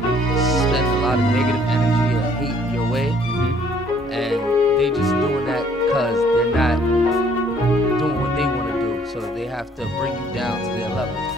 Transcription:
<<
  \new Staff \with { instrumentName = "Violin section" } { \time 3/4 \key bes \phrygian \tempo 4 = 111 b''2 ces'''4 | bes''4 ges''8 aes''8 bes''8 bes''16 d'''16 | \key fis \major r4 b''4 b''4 | r4 ais''4 ais''4 |
r4 ais''4 gis''4 | r4 gis''4 gis''4 | ais''8 fis''8 gis''4 fis''8 ais''8 | }
  \new Staff \with { instrumentName = "Violin section" } { \time 3/4 \key bes \phrygian << { <dis'' fis''>2 f''4 | f''4 f''4. r8 | \key fis \major r4 <cis'' gis''>4 <cis'' gis''>4 | r4 <cis'' fis''>4 <cis'' fis''>4 |
r4 <dis'' fis''>4 <dis'' fis''>4 | r4 <cis'' eis''>4 <cis'' eis''>4 | ais'4 cis''2 | } \\ { r2. | r2. | r2. | r2. |
r2. | r2. | cis''4 ais'4 ais'4 | } >> }
  \new Staff \with { instrumentName = "Viola section" } { \time 3/4 \key bes \phrygian << { fis'8 bes'8 aes'16 fis'8. f'16 ees'8. | ees'4 d'4. r8 | \key fis \major eis'8 fis'8 gis'8 gis'16 ais'16 gis'4 | fis'8 gis'8 ais'8 ais'16 cis''16 ais'4 |
dis'8 eis'8 fis'8 fis'16 ais'16 gis'8 fis'8 | fis'4 eis'4 r4 | cis'4 b8 ais8 dis'4 | } \\ { r2. | r2. | r2. | r2. |
r2. | r2. | fis2. | } >> }
  \new Staff \with { instrumentName = "Cello section" } { \time 3/4 \key bes \phrygian dis'4 des'4 ces'4 | bes2~ bes8 r8 | \key fis \major r4 cis'2 | dis'4 cis'4 ais4~ |
ais2 dis'4 | cis'2~ cis'8 r8 | fis,4 gis,4 fis,4 | }
  \new Staff \with { instrumentName = "Double bass section" } { \clef bass \time 3/4 \key bes \phrygian b,,2 aes,,4 | bes,,2~ bes,,8 r8 | \key fis \major eis,4 r2 | fis,4 r2 |
dis,4 r4 b,,4 | cis,4 r2 | fis,,4 gis,,4 fis,,4 | }
>>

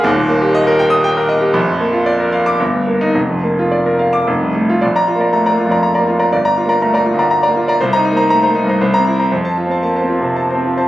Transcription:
<<
  \new Staff \with { instrumentName = "Grand piano" } { \time 3/4 \key bes \major \tempo 4 = 117 r4. r16 ees'''8 r8. | r4. r16 d'''16 r8. ees'16 | r4. r16 d'''16 r8. f'16 | d''16 <d'' bes''>16 f'16 <d'' bes''>16 bes''16 <d'' bes''>16 f'16 <d'' bes''>16 bes''16 <d'' bes''>16 f'16 <d'' bes''>16 |
d''16 <d'' bes''>16 f'16 <d'' bes''>16 bes''16 <d'' bes''>16 f'16 <d'' bes''>16 bes''16 <d'' bes''>16 f'16 <d'' bes''>16 | c''16 <c'' bes''>16 ees'16 <c'' bes''>16 bes''16 <c'' bes''>16 ees'16 <c'' bes''>16 c''16 <c'' bes''>16 e'16 <c'' bes''>16 | c''16 <c'' a''>16 f'16 <c'' a''>16 a''16 <c'' a''>16 f'16 <c'' a''>16 a''16 <c'' a''>16 f'16 <c'' a''>16 | }
  \new Staff \with { instrumentName = "Grand piano" } { \time 3/4 \key bes \major <ees,, ees,>16 bes,16 bes16 g'16 ees''16 bes'16 g''8 g''16 bes'16 ees''16 g'16 | bes,,16 f,16 bes16 f'16 d''16 bes'16 f''8 g,,16 g,16 bes8 | f,,16 f,16 bes16 f'16 d''16 bes'16 f''8 f,,16 c,16 a8 | \tuplet 3/2 { bes,,4 bes8 a8 bes8 f,8~ f,8 bes4 } |
\tuplet 3/2 { g,,4 bes8 a8 bes8 d,8~ d,8 bes4 } | \tuplet 3/2 { c,8 ees'8 bes8 a8 bes8 g,8 c,8 c'4 } | \tuplet 3/2 { f,4 c'8 bes8 c'8 c8~ c8 c'4 } | }
>>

